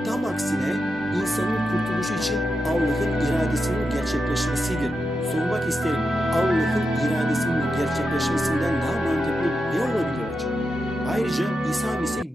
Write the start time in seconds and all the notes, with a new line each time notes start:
Already playing: G1 G2 F#3 B3 D4 B4 G6
0.28 G3 D4 G4 B4
0.75 A3
1.21 A1 A2 F#4 D5
1.71 F#4
2.01 B2
2.06 B3
2.11 D4
2.15 B4
2.20 B1 B2 G3 B3 E4 G5
2.68 G3
3.13 A3 F#5
3.57 E5
4.02 G3 B3 D4 D5
4.47 B4
4.75 E3
4.80 B3
4.84 E4
4.89 B4 G5
4.93 E1 E2 G3 B3 E4 G6
5.38 F#5
5.82 A3 E4 G4 E5
6.51 A5
6.72 E4 G5
7.17 F#5
7.44 E3
7.48 C#4
7.52 E4
7.57 G4 E5
7.61 G3 C#4 E4 G4
8.07 D5
8.52 E3 C#4 C#5
9.19 B4
9.41 C#4 C#5
9.86 E5
10.12 D3
10.17 B3
10.21 F#4
10.26 B3 F#4 B4
10.30 D2 F#3 B3 F#4 F#6
10.75 G3
11.21 F#3 B3 F#4 D5
11.70 A3
12.02 E3
12.06 C#4
12.10 G4
12.15 B4
12.19 E1 G4 G6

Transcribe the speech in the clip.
tam aksine insanın kurtuluşu için Allah'ın iradesinin gerçekleşmesidir. Sormak isterim, Allah'ın iradesinin gerçekleşmesinden daha mantıklı ne olabilir acaba? Ayrıca İsa Mesih